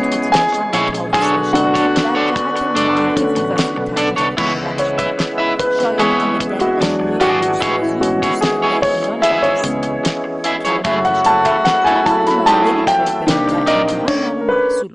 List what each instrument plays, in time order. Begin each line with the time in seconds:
Already playing: grand piano C#3 G#3 B3 C#4 E4 F#4 C#5 E5 F5 F#5, horn section E3 C#4 G#4, tonewheel organ G#3 C#4
0.12 muted clean electric guitar stroke, closed hi-hat
0.32 grand piano G#4 G#5, muted clean electric guitar stroke, snare, closed hi-hat
0.52 muted clean electric guitar stroke, closed hi-hat
0.73 fingered electric bass A#1, clean electric guitar E4 G#4 C#5, closed hi-hat
0.93 muted clean electric guitar stroke, closed hi-hat
1.13 fingered electric bass B1, horn section D3 D4 F#4, tonewheel organ D3 B3, clean electric guitar D4 A4 C#5, grand piano G#4 G#5, kick, closed hi-hat
1.53 grand piano D3 A3 D4 F#4 F#5, muted clean electric guitar stroke, closed hi-hat
1.74 clean electric guitar D4 A4 C#5, kick, closed hi-hat
1.95 muted clean electric guitar stroke, snare, closed hi-hat
2.15 clean electric guitar D4 A4 C#5
2.35 muted clean electric guitar stroke, kick, closed hi-hat
2.56 muted clean electric guitar stroke, closed hi-hat
2.75 fingered electric bass F#1, clean electric guitar D4 A4 D5, closed hi-hat
2.97 closed hi-hat
3.16 grand piano D3 A3 C#4, muted clean electric guitar stroke, muted fingered electric bass stroke, kick, closed hi-hat
3.35 fingered electric bass A1, muted clean electric guitar stroke, closed hi-hat
3.56 muted clean electric guitar stroke, snare, closed hi-hat
3.76 fingered electric bass B1, muted clean electric guitar stroke
3.96 fingered electric bass B1, clean electric guitar D4 A4 D5, closed hi-hat
4.16 fingered electric bass C2, clean electric guitar D4 A4 C#5, closed hi-hat
4.37 fingered electric bass C#2, tonewheel organ C#3 G#3 B3 E4, grand piano E3 G#3 B3, clean electric guitar E4 B4 C#5, kick, crash
4.78 grand piano C#5, muted clean electric guitar stroke, closed hi-hat
4.98 clean electric guitar E4 B4 E5, kick, closed hi-hat
5.18 muted clean electric guitar stroke, snare, closed hi-hat
5.38 clean electric guitar E4 B4 E5
5.59 grand piano B4, muted clean electric guitar stroke, kick, closed hi-hat
5.79 muted clean electric guitar stroke, snare, closed hi-hat
5.98 grand piano E3 G#3 B3 G#4, clean electric guitar E4 B4 C#5, closed hi-hat
6.20 closed hi-hat
6.39 muted clean electric guitar stroke, kick, closed hi-hat
6.60 grand piano F#4, muted clean electric guitar stroke, closed hi-hat
6.80 fingered electric bass E2, tonewheel organ E3 D4 F#4 G#4, grand piano F#3 G#3 D4, muted clean electric guitar stroke, snare, closed hi-hat
7.00 muted clean electric guitar stroke
7.20 fingered electric bass G#1, clean electric guitar F#4 G#4 D5, grand piano F#4, closed hi-hat
7.41 muted clean electric guitar stroke, closed hi-hat
7.60 fingered electric bass A1, tonewheel organ E3 G#3 C#4, clean electric guitar E4 G#4 C#5, kick, closed hi-hat
7.82 grand piano E4
8.00 grand piano G#3 B3 C#4 F#4, muted clean electric guitar stroke, closed hi-hat
8.22 clean electric guitar E4 G#4 C#5, kick, closed hi-hat
8.41 grand piano G#4, muted clean electric guitar stroke, snare, closed hi-hat
8.62 clean electric guitar E4 G#4 C#5
8.82 grand piano C#5, muted clean electric guitar stroke, kick, open hi-hat
9.03 muted clean electric guitar stroke, closed hi-hat
9.22 clean electric guitar E4 G#4 E5, grand piano E5, closed hi-hat
9.43 grand piano C#5, closed hi-hat
9.63 fingered electric bass C#2, grand piano G#3 B3 C#4, muted clean electric guitar stroke, kick, closed hi-hat
9.83 muted clean electric guitar stroke, closed hi-hat
10.04 muted clean electric guitar stroke, snare, closed hi-hat
10.24 muted clean electric guitar stroke
10.44 clean electric guitar E4 G#4 E5, closed hi-hat
10.65 clean electric guitar E4 G#4 C#5, closed hi-hat
10.84 fingered electric bass F#1, horn section C#3 A3 F#4, tonewheel organ F#3 A3 E4, clean electric guitar A3 E4 G#4, grand piano E5, kick, closed hi-hat
11.05 grand piano F#5, closed hi-hat
11.24 grand piano A5, muted clean electric guitar stroke, closed hi-hat
11.45 clean electric guitar A3 E4 A4, grand piano E5, kick, closed hi-hat
11.65 grand piano F#5, muted clean electric guitar stroke, snare, closed hi-hat
11.84 clean electric guitar A3 E4 A4, grand piano G#5, closed hi-hat
12.05 grand piano F#3 A3 E4 A5, muted clean electric guitar stroke, kick, closed hi-hat
12.27 grand piano B5, muted clean electric guitar stroke, snare, closed hi-hat
12.46 clean electric guitar G#3 D#4 G4, grand piano A5, closed hi-hat
12.61 clean electric guitar A3 E4 G#4
12.67 closed hi-hat
12.87 grand piano G5, muted clean electric guitar stroke, kick, closed hi-hat
13.06 muted clean electric guitar stroke, closed hi-hat
13.26 fingered electric bass C2, tonewheel organ C3 D#3 A#3 C4, grand piano D#3 A#3 D4, horn section D#3 D4 G4, muted clean electric guitar stroke, snare, closed hi-hat
13.48 muted clean electric guitar stroke, closed hi-hat
13.66 fingered electric bass A#1, clean electric guitar D#4 A#4 D5, grand piano D#5, closed hi-hat
13.88 muted clean electric guitar stroke, closed hi-hat
14.08 grand piano D3 A3 C#4 C#5, kick, crash
14.41 grand piano A#4
14.49 grand piano B4